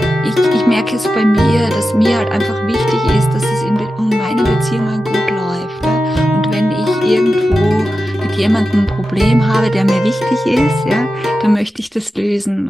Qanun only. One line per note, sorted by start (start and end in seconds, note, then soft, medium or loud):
0.00 0.42 G4 medium
0.00 1.11 A4 medium
0.36 0.51 F#4 medium
0.44 1.87 D#4 medium
0.51 1.11 F#4 medium
1.05 2.05 G4 medium
1.38 2.51 A#4 medium
1.71 2.76 C5 loud
2.05 2.40 G4 medium
2.40 3.08 G4 medium
2.74 2.86 A4 medium
2.80 2.94 A#4 medium
2.88 3.48 A4 medium
3.08 4.34 G4 medium
3.42 4.17 A#4 medium
4.11 5.05 A4 medium
4.38 4.51 F#4 medium
4.45 5.14 G4 medium
5.05 6.22 A4 medium
5.14 6.39 G4 medium
5.83 6.16 D#4 medium
6.17 6.52 D#4 medium
6.52 7.96 D#4 medium
6.87 6.92 F#4 medium
6.93 7.01 F#4 medium
7.01 7.08 F#4 medium
7.09 7.16 F#4 medium
7.17 7.25 F#4 medium
7.26 7.32 F#4 medium
7.33 7.41 F#4 medium
7.41 7.62 F#4 medium
7.56 7.63 G4 medium
7.64 7.70 G4 soft
7.71 7.79 G4 medium
7.79 7.85 G4 medium
7.86 7.92 G4 medium
7.92 7.97 G4 soft
7.98 8.07 G4 soft
8.07 8.14 G4 soft
8.14 8.21 G4 soft
8.21 8.29 G4 soft
8.29 8.36 G4 soft
8.36 8.42 G4 soft
8.43 8.49 G4 medium
8.50 8.58 G4 soft
8.58 8.65 G4 medium
8.66 8.72 G4 soft
8.73 9.98 G4 medium
9.20 9.60 A4 medium
9.54 10.21 A#4 medium
9.88 10.94 C5 loud
10.21 10.62 A#4 medium
10.56 11.30 A4 medium
10.91 11.55 G4 medium
11.24 11.55 A#4 medium